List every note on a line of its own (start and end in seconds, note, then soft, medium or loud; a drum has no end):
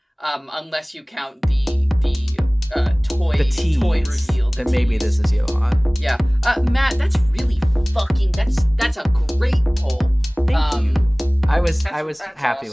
1.43 kick loud
1.67 1.98 C#2 loud
1.67 closed hi-hat medium
1.91 kick loud
2.04 2.33 C#2 loud
2.15 closed hi-hat medium
2.28 closed hi-hat soft
2.39 2.69 G#1 medium
2.39 kick loud
2.62 closed hi-hat medium
2.76 3.05 C#2 medium
2.86 kick loud
3.10 3.41 C#2 medium
3.10 closed hi-hat medium
3.34 kick loud
3.58 3.88 C#2 medium
3.58 closed hi-hat medium
3.81 kick loud
3.95 4.24 C#2 loud
4.05 closed hi-hat medium
4.18 closed hi-hat soft
4.29 4.60 G#1 medium
4.29 kick loud
4.53 closed hi-hat medium
4.66 4.95 C#2 medium
4.77 kick loud
5.00 5.31 C#2 medium
5.00 closed hi-hat medium
5.24 kick loud
5.48 5.79 C#2 loud
5.48 closed hi-hat medium
5.72 kick loud
5.85 6.14 C#2 loud
5.96 closed hi-hat medium
6.09 closed hi-hat soft
6.20 6.50 G#1 loud
6.20 kick loud
6.43 closed hi-hat medium
6.57 6.86 C#2 medium
6.67 kick loud
6.91 7.22 C#2 medium
6.91 closed hi-hat medium
7.15 kick loud
7.39 7.69 C#2 loud
7.39 kick medium
7.39 closed hi-hat medium
7.62 kick loud
7.75 8.05 C#2 loud
7.86 closed hi-hat medium
7.99 closed hi-hat soft
8.10 8.41 G#1 loud
8.10 kick loud
8.34 kick medium
8.34 closed hi-hat medium
8.47 8.76 G#1 medium
8.58 kick loud
8.81 8.91 B1 medium
8.81 closed hi-hat medium
9.05 kick loud
9.29 9.60 C#2 loud
9.29 closed hi-hat medium
9.53 kick loud
9.66 9.95 C#2 loud
9.77 closed hi-hat medium
9.90 closed hi-hat soft
10.00 10.31 G#1 medium
10.00 kick loud
10.24 closed hi-hat medium
10.37 10.67 C#2 medium
10.48 kick loud
10.72 11.02 C#2 medium
10.72 closed hi-hat medium
10.96 kick loud
11.20 11.50 C#2 loud
11.20 closed hi-hat medium
11.43 kick loud
11.56 11.86 C#2 loud
11.67 closed hi-hat medium
11.80 closed hi-hat soft